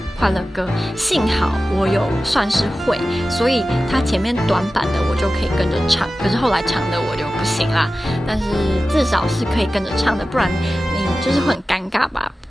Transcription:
Already playing: D5
0.19 D2 D3 E3 A3 D4 E4 F#4
0.66 A1 A2 E3 A3 D4 E4 F#4 G4
0.71 G5
0.93 A4 A5
1.14 D2 D3 A3 C4 D4 F4 A4 A5
1.52 G4 G5
1.84 A1 A2 D3 A3 C4 D4 F4 F5
2.08 C2 C3 E3 A#3 C4 E4 G4 E5
2.32 G4 G5
2.53 G1 G2 E3 A#3 C4 E4 G4 E5
2.76 D#2 F4 F5
2.82 D2
2.88 D#2
2.94 E2 F3
2.99 F2 F3 A3 C4 D4 F4 A4
3.68 C2 C3 F3 A3 C4 D4 F4 A4
3.90 D2 D3 E3 A3 D4 E4 A4 D5
4.16 E4 E5
4.35 A1 A2 E3 A3 D4 E4 A4 A5
4.60 D5 D6
4.80 D2 D3 F3 A#3 D4 G4 D5 D6
5.17 C5 C6
5.49 D2 D3 F3 A#3 D4 G4 A#4 A#5
5.72 E2 E3 G#3 B3 E4 G#4 G#5
5.97 B4 B5
6.18 B1 B2 E3 G#3 B3 E4 G#4 G#5
6.44 A4 A5
6.63 A1 A2 F3 A3 D4 F4 A4
6.67 A4
7.33 A1 A2 F3 A3 D4 F4 A4
7.57 A1 A2 E3 A3 C#4 E4 G4 A4 E5
7.83 F4 F5
8.04 E1 E2 E3 A3 C#4 E4 G4 A4 E5
8.29 G4 G5
8.40 A#4 A#5
8.50 D2 D3 F3 C4 D4 F4 A4 C5 C6
8.88 D5 D6
9.21 A1 A2 F3 C4 D4 F4 A4 C5 C6
9.44 D2 D3 G3 A#3 D4 G4 A4 A#4 A#5
9.68 G4 G5
9.89 D2 D3 G3 A#3 D4 G4 A4 A5
10.13 D2 G4 G5
10.20 C#2
10.25 D2
10.30 D#2
10.35 E2 E3 G3 C4 E4 G4 C5 C6
10.39 G4
10.82 C6
11.03 E2 E3 G3 C4 E4 G4 D6
11.27 F2 D#3 F3 A3 C4 D#4 F4 D#6

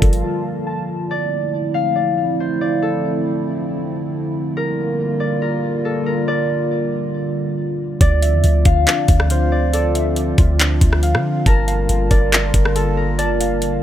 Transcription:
Already playing: D3 F3 G3 A#3 F4 A#4 D5 F5 A5
0.02 G1 A4, kick, closed hi-hat
0.13 closed hi-hat
0.24 F4
0.67 A5
1.10 D3 F3 A3 C4 E4 D5
1.74 F5
1.96 D5
2.40 C5
2.61 D5
2.82 A4
4.55 G3 A#3 F4 A#4
5.20 D5
5.42 A#4
5.85 A4
6.06 A#4
6.28 D5
8.01 D2 F3 C4 F4 D5, kick, closed hi-hat
8.22 E5, closed hi-hat
8.33 E2
8.44 D2, closed hi-hat
8.65 D2 F4 F5, kick, closed hi-hat
8.87 D4 D5, clap, closed hi-hat
9.08 D2, kick, closed hi-hat
9.20 cross-stick
9.30 C5 F5, closed hi-hat
9.52 D5
9.73 A4 D5, closed hi-hat
9.95 E5, closed hi-hat
10.16 closed hi-hat
10.38 D2 F4, kick, closed hi-hat
10.59 D4, clap, closed hi-hat
10.81 D2, kick, closed hi-hat
10.93 cross-stick
11.03 F5, closed hi-hat
11.14 D3, cross-stick
11.46 G1 D3 G3 A#3 F4 A#4 A5, kick, closed hi-hat
11.67 F5, closed hi-hat
11.89 G1, closed hi-hat
12.11 G1 A#4 D5, kick, closed hi-hat
12.32 F4 A#4, clap, closed hi-hat
12.54 G1, kick, closed hi-hat
12.65 cross-stick
12.75 A4 A5, closed hi-hat
12.97 A#4
13.18 D5 A5, closed hi-hat
13.40 F5, closed hi-hat
13.62 closed hi-hat

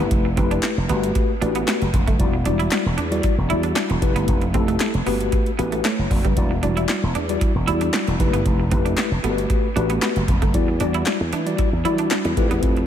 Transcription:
Already playing: A3 E4 G4 B4
0.11 F1, kick, closed hi-hat
0.25 muted clean electric guitar stroke
0.36 F1 A3 C4 E4 G4 B4, kick, closed hi-hat
0.51 D4, closed hi-hat
0.63 snare, clap, closed hi-hat
0.77 F1
0.89 G1 A3 B3 F#4 G4 B4, closed hi-hat
1.04 closed hi-hat
1.15 muted clean electric guitar stroke, kick, closed hi-hat
1.41 A1 A3 D4 F#4 G4 B4, closed hi-hat
1.55 B3, closed hi-hat
1.68 B3, snare, clap, closed hi-hat
1.81 F#1, closed hi-hat
1.93 E1, muted clean electric guitar stroke, kick, closed hi-hat
2.07 F#1 A3, kick, closed hi-hat
2.19 E1 G3 E4 F#4 D5, kick, closed hi-hat
2.33 muted clean electric guitar stroke
2.45 E1 G3 D4 E4 F#4 D5, closed hi-hat
2.59 E4, closed hi-hat
2.71 snare, clap, closed hi-hat
2.86 E1
2.98 E2 D4, closed hi-hat
3.11 G3 E4 F#4 D5, closed hi-hat
3.23 muted clean electric guitar stroke, kick, closed hi-hat
3.38 E1
3.50 E2 G3 E4 F#4 D5, closed hi-hat
3.63 D4, closed hi-hat
3.76 D4, snare, clap, closed hi-hat
3.90 E1, muted clean electric guitar stroke, closed hi-hat
4.01 F1 A3 E4 G4 B4, kick, closed hi-hat
4.16 G1 B3, closed hi-hat
4.28 F1, kick, closed hi-hat
4.42 muted clean electric guitar stroke, closed hi-hat
4.54 F1 A3 C4 E4 G4 A4, kick, closed hi-hat
4.68 A3, closed hi-hat
4.80 snare, clap, closed hi-hat
4.94 F1, closed hi-hat
5.06 G1 A3 B3 F#4 G4 B4, open hi-hat
5.21 closed hi-hat
5.32 muted clean electric guitar stroke, kick, closed hi-hat
5.46 closed hi-hat
5.58 A1 A3 B3 F#4 G4 B4, closed hi-hat
5.72 A3, closed hi-hat
5.85 A3 E4 C#5, snare, clap, closed hi-hat
5.99 F#1
6.11 E1 F#4 D5, muted clean electric guitar stroke, kick, open hi-hat
6.25 F#1 G3 D4 B4, kick, closed hi-hat
6.37 E1 G3 E4 F#4 D5, kick, closed hi-hat
6.51 muted clean electric guitar stroke
6.63 E1 G3 D4 E4 F#4 D5, closed hi-hat
6.77 E4, closed hi-hat
6.89 snare, clap, closed hi-hat
7.03 E1
7.15 E2 D4, closed hi-hat
7.29 G3 E4 F#4 D5, closed hi-hat
7.41 muted clean electric guitar stroke, kick, closed hi-hat
7.55 E1
7.67 E2 G3 E4 F#4 D5, closed hi-hat
7.81 D4, closed hi-hat
7.93 D4, snare, clap, closed hi-hat
8.07 E1, muted clean electric guitar stroke, closed hi-hat
8.19 F1 A3 E4 G4 B4, kick, closed hi-hat
8.33 G1 B3, closed hi-hat
8.46 F1, kick, closed hi-hat
8.60 muted clean electric guitar stroke
8.71 F1 A3 C4 E4 G4 B4, kick, closed hi-hat
8.85 D4, closed hi-hat
8.97 snare, clap, closed hi-hat
9.11 F1
9.23 G1 A3 B3 F#4 G4 A4, closed hi-hat
9.30 B4
9.38 closed hi-hat
9.50 muted clean electric guitar stroke, kick, closed hi-hat
9.76 A1 A3 D4 F#4 G4 B4, closed hi-hat
9.90 B3, closed hi-hat
10.02 B3, snare, clap, closed hi-hat
10.16 F#1, closed hi-hat
10.28 E1, muted clean electric guitar stroke, kick, closed hi-hat
10.42 F#1 A3, kick, closed hi-hat
10.54 E2 G3 E4 F#4 D5, kick, closed hi-hat
10.68 muted clean electric guitar stroke
10.80 E2 G3 D4 E4 F#4 D5, closed hi-hat
10.94 E4, closed hi-hat
11.06 snare, clap, closed hi-hat
11.07 clap
11.20 E2
11.33 E3 D4, closed hi-hat
11.46 G3 E4 F#4 D5, closed hi-hat
11.58 muted clean electric guitar stroke, kick, closed hi-hat
11.73 E2
11.84 E3 F#3 E4 F#4 D5, closed hi-hat
11.91 G3
11.98 D4, closed hi-hat
12.11 D4, snare, clap, closed hi-hat
12.25 E2, muted clean electric guitar stroke, closed hi-hat
12.37 F2 A3 E4 G4 B4, kick, closed hi-hat
12.51 E2 B3, closed hi-hat
12.63 F2, kick, closed hi-hat
12.77 muted clean electric guitar stroke, closed hi-hat

